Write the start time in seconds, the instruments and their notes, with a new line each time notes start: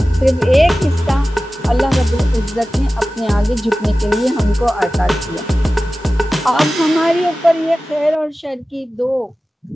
0.00 log drum bass E2
0.14 shaker
0.27 shaker
0.42 log drum bass E2, cross-stick, shaker
0.54 kick, shaker
0.69 cross-stick, snare, shaker
0.81 log drum bass E2, shaker
0.97 shaker
1.09 kick, shaker
1.25 shaker
1.37 cross-stick, shaker
1.52 shaker
1.64 kick, shaker
1.80 cross-stick, shaker
1.92 log drum bass D2, snare, open hi-hat, shaker
2.07 shaker
2.19 kick, shaker
2.34 shaker
2.48 shaker
2.62 shaker
2.74 kick, shaker
2.89 shaker
3.01 cross-stick, shaker
3.17 shaker
3.29 kick, shaker
3.45 shaker
3.57 shaker
3.72 cross-stick, shaker
3.85 kick, shaker
4.00 shaker
4.12 cross-stick, open hi-hat, shaker
4.27 shaker
4.39 kick, shaker
4.54 shaker
4.68 shaker
4.82 cross-stick, shaker
4.94 kick, shaker
5.09 cross-stick, snare, shaker
5.22 shaker
5.37 shaker
5.49 kick, shaker
5.65 kick, shaker
5.77 cross-stick, shaker
5.93 shaker
6.05 kick, shaker
6.20 cross-stick, shaker
6.32 snare, open hi-hat, shaker
6.47 shaker
6.60 snare, crash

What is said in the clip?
صرف ایک حصہ اللہ رب العزت نے اپنے آگے جھکنے کے لیے ہم کو عطا کیا۔ اب ہماری اوپر یہ خیر اور شر کی دو